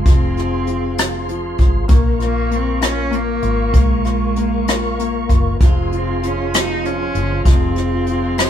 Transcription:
Already playing: grand piano F3, tonewheel organ G#4 F5 C6
0.05 fretless electric bass F1, grand piano F3, cello C4, kick, closed hi-hat
0.37 grand piano F3, cross-stick, closed hi-hat
0.67 grand piano F3, closed hi-hat
0.98 grand piano F3, cross-stick, closed hi-hat
1.29 grand piano F3, closed hi-hat
1.58 fretless electric bass G#1, grand piano F3, kick, closed hi-hat
1.88 fretless electric bass A#1, grand piano A#3, tonewheel organ A#4 C#6, kick, closed hi-hat
2.19 cello A#3, grand piano F4, cross-stick, closed hi-hat
2.51 grand piano A#3, closed hi-hat
2.55 cello C4
2.81 grand piano F4, cross-stick, closed hi-hat
2.85 cello C#4
3.11 grand piano A#3, closed hi-hat
3.15 cello A#3
3.42 fretless electric bass G#1, grand piano F4, closed hi-hat
3.73 fretless electric bass A#1, grand piano A#3, kick, closed hi-hat
3.77 cello G#3
4.04 grand piano F4, cross-stick, closed hi-hat
4.36 grand piano A#3, closed hi-hat
4.68 grand piano F4, cross-stick, closed hi-hat
4.99 grand piano A#3, closed hi-hat
5.29 fretless electric bass F#1, grand piano F4, kick, closed hi-hat
5.60 fretless electric bass F1, steel-string acoustic guitar F2 C3 F3 G#3 C4 F4, grand piano F3, tonewheel organ G#4 F5 C6, kick, closed hi-hat
5.92 grand piano F3, cello C4, closed hi-hat
6.07 steel-string acoustic guitar F3 G#3 C4 F4
6.22 steel-string acoustic guitar F3 G#3 C4 F4, grand piano F3, cello C#4, closed hi-hat
6.38 steel-string acoustic guitar F3 G#3 C4 F4
6.54 steel-string acoustic guitar F2 C3 F3 G#3 C4 F4, grand piano F3, cello D#4, cross-stick, closed hi-hat
6.84 grand piano F3, cello C#4, closed hi-hat
7.00 steel-string acoustic guitar F3 G#3 C4 F4
7.15 fretless electric bass F#1, steel-string acoustic guitar F3 G#3 C4 F4, grand piano F3, closed hi-hat
7.30 steel-string acoustic guitar F3 G#3 C4 F4
7.45 fretless electric bass F1, steel-string acoustic guitar F2 C3 F3 G#3 C4 F4, grand piano F3, cello C4, kick, closed hi-hat
7.76 grand piano F3, cross-stick, closed hi-hat
7.92 steel-string acoustic guitar F3 G#3 C4 F4
8.06 steel-string acoustic guitar F3 G#3 C4 F4, grand piano F3, closed hi-hat
8.22 steel-string acoustic guitar F3 G#3 C4 F4
8.37 steel-string acoustic guitar F2 C3 F3 G#3 C4 F4, grand piano F3, cross-stick, closed hi-hat

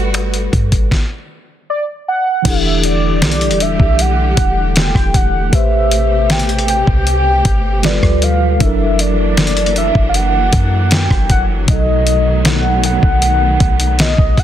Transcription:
Already playing: 808-style bass G1, tine electric piano G3 F#4 A4 B4, string section G3 A3 B3 F#4
0.14 finger snap, closed hi-hat
0.34 closed hi-hat
0.53 808-style bass G2, kick, closed hi-hat
0.72 808-style bass G1, kick, closed hi-hat
0.91 kick, snare
1.70 soft synth lead D5
2.08 soft synth lead F#5
2.42 808-style bass E1, string section D3 G3 A3 G4, tine electric piano E3 D4 E4, kick, closed hi-hat, crash
2.47 tine electric piano G4 A4, soft synth lead E5
2.84 soft synth lead D5, closed hi-hat
3.22 808-style bass B1, snare, closed hi-hat
3.32 closed hi-hat
3.41 closed hi-hat
3.51 808-style bass E1, closed hi-hat
3.60 soft synth lead E5, closed hi-hat
3.80 808-style bass B1, kick
3.99 soft synth lead F#5, closed hi-hat
4.37 808-style bass E1, kick, closed hi-hat
4.76 soft synth lead G5, snare, closed hi-hat
4.95 808-style bass E1, kick, cross-stick
5.14 soft synth lead F#5, kick, closed hi-hat
5.50 808-style bass A1, string section B2 C3 G4, tine electric piano A3 G4, kick, closed hi-hat
5.54 tine electric piano B4 C5, soft synth lead E5
5.91 closed hi-hat
6.30 soft synth lead G5, snare, closed hi-hat
6.39 closed hi-hat
6.49 closed hi-hat
6.59 closed hi-hat
6.68 soft synth lead G5, closed hi-hat
6.87 808-style bass C2, kick
7.07 closed hi-hat
7.45 808-style bass G1, kick, closed hi-hat
7.83 string section F3, tine electric piano G3 F4 A4 B4, soft synth lead D5, snare, closed hi-hat
8.03 808-style bass D2, kick, cross-stick
8.22 soft synth lead F5, closed hi-hat
8.58 808-style bass F#1, string section E3 F#3 A#3 D4, tine electric piano F#3 D4 E4, soft synth lead E5, kick, closed hi-hat
8.64 tine electric piano A4 A#4
8.99 soft synth lead D5, closed hi-hat
9.37 snare, closed hi-hat
9.47 closed hi-hat
9.57 closed hi-hat
9.66 closed hi-hat
9.76 soft synth lead E5, closed hi-hat
9.95 808-style bass F#1, kick
10.09 soft synth lead F5
10.14 soft synth lead F#5, closed hi-hat
10.53 808-style bass F#2, kick, closed hi-hat
10.91 soft synth lead G5, snare, closed hi-hat
11.10 808-style bass F#1, kick, cross-stick
11.30 soft synth lead F#5, kick, closed hi-hat
11.66 808-style bass B1, tine electric piano B2 F#3, string section D#3 A3 B3, soft synth lead D#5, kick, closed hi-hat
11.71 tine electric piano D#4 A4
12.07 closed hi-hat
12.45 soft synth lead F#5, snare, closed hi-hat
12.84 soft synth lead F#5, closed hi-hat
13.03 808-style bass B1, kick
13.22 closed hi-hat
13.60 808-style bass B1, kick, closed hi-hat
13.80 closed hi-hat
13.99 soft synth lead D#5, snare, closed hi-hat
14.18 808-style bass B1, kick
14.37 soft synth lead F#5, kick, open hi-hat

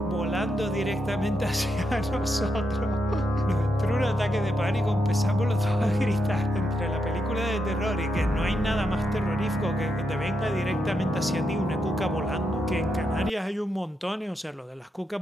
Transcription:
Already playing: synth drone C#2 G#2, church bells E3 F#4, ambient pad C#4 D#5
8.16 ambient pad B3, impact
10.16 ambient pad F#4
10.72 church bells D#3
11.27 ambient pad E5

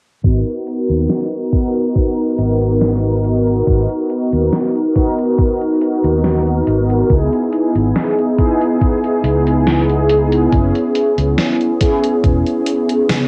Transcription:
0.23 fretless electric bass G#1, analog polysynth B3 D#4 F#4 A#4, kick, closed hi-hat
0.47 closed hi-hat
0.67 closed hi-hat
0.90 fretless electric bass D#2, closed hi-hat
1.10 snare, closed hi-hat
1.32 closed hi-hat
1.52 analog polysynth B3 D#4 F#4 A#4, kick, closed hi-hat
1.75 closed hi-hat
1.96 kick, closed hi-hat
2.18 closed hi-hat
2.38 fretless electric bass G#1, closed hi-hat
2.61 closed hi-hat
2.81 snare, closed hi-hat
3.04 closed hi-hat
3.24 closed hi-hat
3.47 closed hi-hat
3.65 fretless electric bass G#1, analog polysynth B3 D#4 F#4 A#4, kick, closed hi-hat
3.90 closed hi-hat
4.10 closed hi-hat
4.33 fretless electric bass D#2, closed hi-hat
4.53 snare, closed hi-hat
4.75 closed hi-hat
4.95 analog polysynth B3 D#4 F#4 A#4, kick, snare, closed hi-hat
5.18 closed hi-hat
5.38 kick, closed hi-hat
5.61 closed hi-hat
5.81 closed hi-hat
6.04 fretless electric bass D#2, closed hi-hat
6.24 snare, closed hi-hat
6.47 closed hi-hat
6.67 fretless electric bass G#1, closed hi-hat
6.90 closed hi-hat
7.09 fretless electric bass C#2, analog polysynth B3 D#4 E4 G#4, kick, closed hi-hat
7.33 closed hi-hat
7.52 closed hi-hat
7.75 fretless electric bass G#1, closed hi-hat
7.96 snare, closed hi-hat
8.18 closed hi-hat
8.37 analog polysynth B3 D#4 E4 G#4, kick, closed hi-hat
8.61 closed hi-hat
8.81 kick, closed hi-hat
9.04 closed hi-hat
9.24 fretless electric bass C#2, closed hi-hat
9.47 closed hi-hat
9.67 snare, closed hi-hat
9.89 closed hi-hat
10.09 closed hi-hat
10.32 closed hi-hat
10.51 fretless electric bass F#1, analog polysynth B3 C#4 E4 G#4, kick, closed hi-hat
10.75 closed hi-hat
10.95 closed hi-hat
11.18 fretless electric bass C#2, closed hi-hat
11.38 snare, closed hi-hat
11.61 closed hi-hat
11.80 analog polysynth B3 C#4 E4 G#4, kick, snare, closed hi-hat
12.04 closed hi-hat
12.24 fretless electric bass E1, kick, closed hi-hat
12.47 closed hi-hat
12.66 closed hi-hat
12.89 closed hi-hat
13.09 snare, closed hi-hat, high tom

